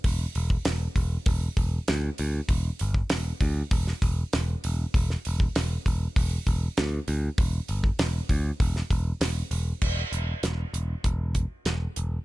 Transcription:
<<
  \new Staff \with { instrumentName = "Picked electric bass" } { \clef bass \time 4/4 \key e \minor \tempo 4 = 98 e,,8 e,,8 e,,8 e,,8 e,,8 e,,8 d,8 d,8 | e,,8 g,,8 e,,8 d,8 e,,8 e,,8 e,,8 e,,8 | e,,8 e,,8 e,,8 e,,8 e,,8 e,,8 d,8 d,8 | e,,8 g,,8 e,,8 d,8 e,,8 e,,8 e,,8 e,,8 |
e,,8 e,,8 e,,8 e,,8 e,,4 e,,8 e,,8 | }
  \new DrumStaff \with { instrumentName = "Drums" } \drummode { \time 4/4 <hho bd>8 hho16 bd16 <hho sn>8 <hho bd>8 <hho bd>8 <hho bd>8 <hho sn>8 hho8 | <hho bd>8 hho16 bd16 <hho sn>8 <hho bd>8 <hho bd>16 sn16 <hho bd>8 <hho sn>8 hho8 | <hho bd>16 sn16 hho16 bd16 <hho sn>8 <hho bd>8 <hho bd>8 <hho bd>8 <hho sn>8 hho8 | <hho bd>8 hho16 bd16 <hho sn>8 <hho bd>8 <hho bd>16 sn16 <hho bd>8 <hho sn>8 hho8 |
<cymc bd>8 hh8 <hh sn>8 hh8 <hh bd>8 <hh bd>8 <hh sn>8 hh8 | }
>>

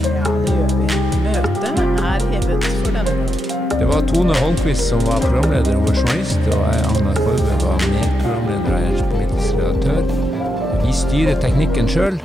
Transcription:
<<
  \new Staff \with { instrumentName = "Grand piano" } { \time 4/4 \key c \minor \tempo 4 = 139 c''8 aes'8 g'8. aes'16 g'4 f'8 g'8 | f'8 g'8 bes'8. aes'16 bes'4 c''4 | f''8 d''8 c''8. d''16 c''4 bes'4 | c''8 d''8 ees''8. c''16 d''4 ees''4 |
c''8 aes'8 g'8. aes'16 g'4 f'8 g'8 | f'8 g'8 bes'8. aes'16 bes'4 c''4 | f''8 d''8 c''8. d''16 c''4 bes'4 | }
  \new Staff \with { instrumentName = "Synth keys" } { \time 4/4 \key c \minor r1 | <g c' f' g'>1~ | <g c' f' g'>1 | <g c' ees' g'>1~ |
<g c' ees' g'>1 | <g c' f' g'>1~ | <g c' f' g'>1 | }
  \new Staff \with { instrumentName = "Ambient pad" } { \time 4/4 \key c \minor <c g ees'>1 | <f c' g'>1~ | <f c' g'>1 | <c g ees'>1~ |
<c g ees'>1 | <f c' g'>1~ | <f c' g'>1 | }
  \new Staff \with { instrumentName = "808-style bass" } { \clef bass \time 4/4 \key c \minor ees,4 c,4. c,8. g,16 r8 | f,,8. f,,8. f,,4 f,,4~ f,,16 r16 | r8. f,,16 f,,4. f,,4. | c,8. c,8 ees,16 c,8 r8 ees,4.~ |
ees,4 c,4. c,8 r4 | f,,8. f,,8. f,,4 f,,4~ f,,16 r16 | r8. f,,16 f,,4. f,,4. | }
  \new DrumStaff \with { instrumentName = "Drums" } \drummode { \time 4/4 hh8 <hh ss>8 hh8 hh8 <hc hh>8 hh8 hh16 ss16 hh16 hh16 | hh8 <hh ss>8 hh8 hh8 <hc hh>8 hh8 hh8 hh32 hh32 hh32 hh32 | hh8 <hh ss>8 hh8 hh8 <hc hh>8 hh8 hh8 hh32 hh32 hh32 hh32 | hh8 <hh ss>8 hh8 hh8 <hc hh>8 hh8 hh8 hh32 hh32 hh32 hh32 |
hh8 <hh ss>8 hh8 hh8 <hc hh>8 hh8 r4 | r4 r4 r4 r4 | r4 r4 r4 r4 | }
>>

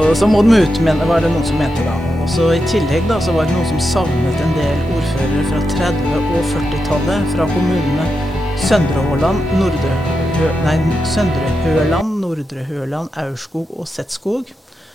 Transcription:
<<
  \new Staff \with { instrumentName = "Tonewheel organ" } { \time 3/4 \key e \minor \tempo 4 = 105 << { r2. | r2. | r2. | b''2.~ |
b''2.~ | b''2.~ | b''2. | } \\ { r2. | r2. | r2. | <a' d'' g''>2.~ |
<a' d'' g''>2. | <e'' fis''>2.~ | <e'' fis''>2. | } >> }
  \new Staff \with { instrumentName = "Grand piano" } { \time 3/4 \key e \minor r2. | r2. | r2. | r2. |
r2. | r2. | r2 r8 d''16 e''16 | }
  \new Staff \with { instrumentName = "Overdriven electric guitar" } { \time 3/4 \key e \minor <g b d' a'>4 b8 a'8 d'8 a'8 | e,4 fis'8 e'8 b8 e'8 | e,4 fis'8 e'8 b8 e'8 | g4 b8 a'8 d'8 a'8 |
g4 b8 a'8 d'8 a'8 | e,4 fis'8 e'8 b8 e'8 | e,4 fis'8 e'8 b8 e'8 | }
  \new Staff \with { instrumentName = "Steel-string acoustic guitar" } { \time 3/4 \key e \minor <g b d' a'>4 <g b d' a'>4 <g b d' a'>4 | <e, e g b e' fis'>4 <g b e' fis'>8 <g b e' fis'>8 <g b e' fis'>4 | <e, e g b e' fis'>4 <g b e' fis'>8 <g b e' fis'>8 <g b e' fis'>4 | <g b d' a'>4 <g b d' a'>8 <b d' a'>8 <g b d' a'>4 |
<g b d' a'>4 <g b d' a'>4 <g b d' a'>4 | <e, e g b e' fis'>4 <g b e' fis'>4 <g b e' fis'>8 <g b e' fis'>8 | <e, e g b e' fis'>4 <g b e' fis'>4 <g b e' fis'>8 <g b e' fis'>8 | }
  \new Staff \with { instrumentName = "Picked electric bass" } { \clef bass \time 3/4 \key e \minor g,,8 g,,8 g,,4 g,,8 fis,,8 | e,,8 e,,8 e,,8 e,,8 e,,8 e,,8 | e,,8 e,,8 e,,4 e,,8 a,,8 | g,,8 g,,8 g,,8 g,,8 g,,8 g,,8 |
g,,8 g,,8 g,,4 g,,8 g,,8 | e,,8 e,,8 e,,8 e,,8 e,,8 e,,8 | e,,8 e,,8 e,,4 e,,8 e,,8 | }
>>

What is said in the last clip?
så må de ut, men, var det noen som mente da. Og så I tillegg da, så var det noen som savnet en del ordførere fra 30- og 40-tallet fra kommunene Søndre Håland, Nordre, nei, Søndre Høland, Nordre Høland, Aurskog og Setskog.